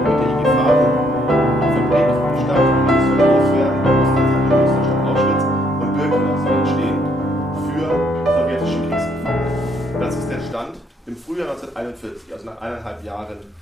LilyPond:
<<
  \new Staff \with { instrumentName = "Grand piano" } { \time 4/4 \key g \mixolydian \tempo 4 = 92 << { \tuplet 3/2 { a'4 c''8 } d''4 e''8 e''8 d''4 | c''8 e''8 d''4 c''8 e''8 d''4 | c''4 r8 b'8 c''4 r4 | b'8 d''4 e''8 e''4. r8 | } \\ { \tuplet 3/2 { <a d'>4 c'8 } <d' b'>4 <e' g' b'>8 e'8 <d' b'>4 | <c' e' g'>8 e'8 <d' g'>4 <c' e' g'>8 e'8 <d' g'>4 | <c' g'>4 r8 b8 <c' g'>4 r4 | gis'2 gis'2 | } >> }
  \new Staff \with { instrumentName = "Grand piano" } { \clef bass \time 4/4 \key g \mixolydian d,16 b,16 d16 b,16 d16 b,16 d16 b,16 d,16 b,16 d16 b,16 d16 b,16 d16 b,16 | c,16 g,16 c16 g,16 e16 g,16 c16 g,16 c,16 g,16 c16 g,16 e16 g,16 c16 g,16 | g,16 d16 g,16 d16 g,16 d16 g,16 d16 g,16 d16 g,16 d16 g,16 d16 g,16 d16 | e,4 <e gis d'>4 b,,4 <e gis d'>4 | }
>>